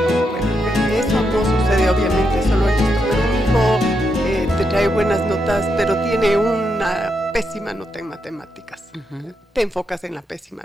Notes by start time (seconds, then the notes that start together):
Already playing: E2 B4
0.06 E3 F#3 B3 F#4 G#4
0.39 A1 C#3 E3 A3 C#4 G#4
0.63 D#5
0.75 C#3 E3 A3 C#4 G#4 C#5
0.96 A3 C#4 G#4 B4
1.07 F#1 C#3 E3 A3 C#4 E4 F#4
1.12 A4
1.31 A3 C#4 F#4 A4
1.42 B1 B2 F#3 A3 D#4 F#4
1.65 C#5
1.78 B2 F#3 A3 D#4 F#4 D#5
1.96 A3 D#4 F#4
2.10 F1 F3 C4 D#4 G4 A4
2.30 C4 D#4 A4
2.44 A1 C#3 E3 A3 C#4 G#4
2.67 D#5
2.78 C#3 E3 A3 C#4 G#4 C#5
2.97 A3 C#4 G#4
3.02 B4
3.11 F#1 C#3 E3 A3 C#4 F#4 A4 C#5
3.32 A3 C#4 F#4
3.46 B1 B2 F#3 A3 D#4 F#4
3.81 B2 F#3 A3 D#4 F#4
3.99 A3 D#4 F#4
4.13 F1 F3 C4 D#4 A4
4.35 C4 D#4 A4
4.48 E2 E3 B3 E5
4.53 G#4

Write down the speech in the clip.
bueno, eso no sucede obviamente solo en esto, pero un hijo eh, te trae buenas notas, pero tiene una pésima nota en matemáticas. Te enfocas en la pésima